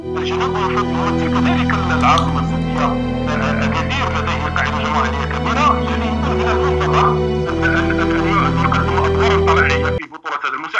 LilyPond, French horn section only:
\new Staff \with { instrumentName = "French horn section" } { \time 6/8 \key e \minor \tempo 4. = 49 fis'4 e'8 b4 c'8 | b4 a8 c'8 r4 | r8 b4 fis'4. | e'4 c'8 g'4 b'8 | }